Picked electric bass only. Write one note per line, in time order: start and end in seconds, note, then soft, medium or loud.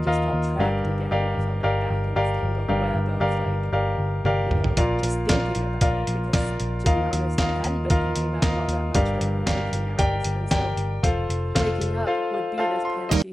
0.07 0.29 D#2 medium
0.33 0.55 D#2 medium
0.59 0.81 G1 medium
0.85 1.07 G1 medium
1.12 1.33 G1 medium
1.38 1.59 G1 medium
1.64 1.86 G1 medium
1.90 2.12 G1 medium
2.16 2.38 G1 medium
2.43 2.64 G1 medium
2.69 2.90 G1 medium
2.95 3.16 G1 medium
3.21 3.42 G1 medium
3.46 3.68 G1 medium
3.73 3.94 G1 medium
3.98 4.20 G1 medium
4.25 4.46 G1 medium
4.51 4.72 G1 medium
4.78 4.99 A#1 medium
5.03 5.25 A#1 medium
5.29 5.51 A#1 medium
5.56 5.77 A#1 medium
5.81 6.03 A#1 medium
6.08 6.29 A#1 medium
6.34 6.55 A#1 medium
6.60 6.82 A#1 medium
6.86 7.08 D#2 medium
7.13 7.34 D#2 medium
7.38 7.60 D#2 medium
7.65 7.86 D#2 medium
7.90 8.12 D#2 medium
8.17 8.38 D#2 medium
8.43 8.64 D#2 medium
8.68 8.90 D#2 medium
8.95 9.16 G1 medium
9.21 9.42 G1 medium
9.47 9.68 G1 medium
9.73 9.94 G1 medium
9.99 10.20 G1 medium
10.25 10.47 G1 medium
10.51 10.73 G1 medium
10.77 10.98 G1 medium
11.03 11.25 F1 medium
11.30 11.51 F1 medium
11.56 11.77 F1 medium
11.81 12.03 F1 medium
13.12 13.22 D#2 medium